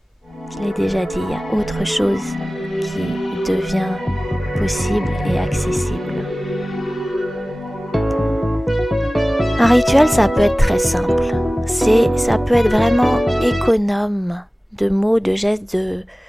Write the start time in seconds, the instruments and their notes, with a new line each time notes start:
0.20 string machine E3 B3 C#4 A4 B4
2.14 string machine G3 G4
4.07 fm bass F#1, string machine D3 F#3 B3 F#4
4.31 fm bass F#1
4.55 fm bass F#1
4.80 fm bass F#1
5.04 fm bass F#1
5.28 fm bass F#1
5.52 fm bass F#1
5.76 fm bass F#1
6.01 string machine G3 F#4
7.94 fm bass A1, synth keys C#4 E4 A4 C#5, synth pluck E4
8.18 fm bass A1, synth pluck D4
8.30 synth pluck C#4
8.43 fm bass A1, synth pluck E4
8.55 synth pluck E4
8.67 fm bass A1, analog polysynth B4
8.79 synth pluck F#4
8.91 fm bass A1, synth pluck E4, analog polysynth C#5
9.03 synth pluck D4
9.15 fm bass A1, synth keys C#4 E4 A4 C#5, synth pluck E4, analog polysynth D5
9.39 fm bass A1, synth pluck F#4, analog polysynth E5
9.52 synth pluck E4
9.63 fm bass F#1, synth pluck E4, analog polysynth E5
9.76 synth pluck F#4
9.88 fm bass E1, synth keys B3 E4 G4 B4, synth pluck E4
10.12 fm bass E1, synth pluck D4
10.24 synth pluck C#4
10.36 fm bass E1, synth pluck E4, analog polysynth C#5
10.48 synth pluck E4
10.60 fm bass E1, analog polysynth B4
10.73 synth pluck F#4
10.84 fm bass E1, synth pluck E4
10.97 synth pluck D4
11.09 fm bass E1, synth keys B3 E4 G4 B4, synth pluck E4
11.33 fm bass E1, synth pluck F#4
11.45 synth pluck E4
11.57 fm bass E1, synth pluck E4
11.69 synth pluck F#4
11.81 fm bass F#1, synth keys B3 D4 F#4 B4, synth pluck E4
12.05 fm bass F#1, synth pluck D4
12.18 synth pluck C#4
12.29 fm bass F#1, synth pluck D4
12.42 synth pluck D4
12.54 fm bass F#1, analog polysynth B4
12.66 synth pluck F#4
12.78 fm bass F#1, synth pluck E4, analog polysynth C#5
12.90 synth pluck D4
13.02 fm bass F#1, synth keys B3 D4 F#4 A4, synth pluck E4, analog polysynth D5
13.26 fm bass F#1, synth pluck F#4, analog polysynth E5
13.39 synth pluck E4
13.51 fm bass F#1, synth pluck E4, analog polysynth E5
13.63 synth pluck F#4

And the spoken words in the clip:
je l'ai déjà dit, il y a autre chose qui devient possible et accessible. Un rituel, ça peut être très simple. C'est, ça peut être vraiment économe de mots, de gestes, de